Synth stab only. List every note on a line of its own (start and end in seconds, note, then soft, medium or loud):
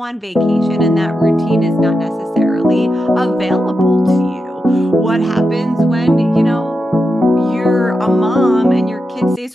0.35 0.76 E3 loud
0.35 0.76 G#3 medium
0.35 0.76 B3 medium
0.35 0.76 E4 loud
0.79 1.18 E3 medium
0.79 1.18 G#3 medium
0.79 1.18 B3 medium
0.79 1.18 E4 medium
1.21 1.48 E3 medium
1.21 1.48 G#3 medium
1.21 1.48 B3 medium
1.21 1.48 E4 medium
1.50 1.77 E3 medium
1.50 1.77 A3 medium
1.50 1.77 C#4 medium
1.50 1.77 E4 loud
1.78 1.97 E3 medium
1.78 1.97 A3 medium
1.78 1.97 C#4 medium
1.78 1.97 E4 medium
2.36 2.62 E3 medium
2.36 2.62 A3 medium
2.36 2.62 C#4 medium
2.36 2.62 E4 medium
2.64 3.04 F#3 medium
2.64 3.04 B3 medium
2.64 3.05 D#4 medium
2.64 3.05 F#4 loud
3.08 3.47 F#3 medium
3.08 3.47 B3 medium
3.08 3.47 D#4 medium
3.08 3.47 F#4 medium
3.50 3.76 F#3 medium
3.50 3.77 B3 medium
3.50 3.77 D#4 medium
3.50 3.77 F#4 medium
3.79 4.05 F#3 medium
3.79 4.05 B3 medium
3.79 4.05 C#4 medium
3.79 4.05 F#4 loud
4.07 4.26 F#3 medium
4.07 4.26 B3 medium
4.07 4.26 C#4 medium
4.07 4.26 F#4 medium
4.64 4.91 F#3 medium
4.64 4.91 B3 medium
4.64 4.91 C#4 medium
4.64 4.91 F#4 medium
4.93 5.33 E3 loud
4.93 5.33 G#3 medium
4.93 5.33 B3 medium
4.93 5.33 E4 loud
5.37 5.75 E3 medium
5.37 5.76 G#3 medium
5.37 5.76 B3 medium
5.37 5.76 E4 medium
5.79 6.05 E3 medium
5.79 6.05 G#3 medium
5.79 6.05 B3 medium
5.79 6.05 E4 medium
6.07 6.34 E3 medium
6.07 6.34 A3 medium
6.07 6.34 C#4 medium
6.07 6.34 E4 loud
6.36 6.54 E3 medium
6.36 6.54 A3 medium
6.36 6.54 C#4 medium
6.36 6.54 E4 medium
6.93 7.19 E3 medium
6.93 7.19 A3 medium
6.93 7.19 C#4 medium
6.93 7.20 E4 medium
7.21 7.61 F#3 loud
7.21 7.62 B3 medium
7.21 7.62 D#4 medium
7.21 7.62 F#4 loud
7.65 8.04 F#3 medium
7.65 8.04 B3 medium
7.65 8.04 D#4 medium
7.65 8.04 F#4 medium
8.07 8.34 F#3 medium
8.07 8.34 B3 medium
8.07 8.34 D#4 medium
8.07 8.34 F#4 medium
8.35 8.62 F#3 medium
8.35 8.62 B3 medium
8.35 8.62 C#4 medium
8.35 8.62 F#4 loud
8.64 8.83 F#3 medium
8.64 8.83 B3 medium
8.64 8.83 C#4 medium
8.64 8.83 F#4 medium
9.21 9.36 F#3 medium
9.21 9.36 B3 medium
9.21 9.36 C#4 medium
9.21 9.36 F#4 medium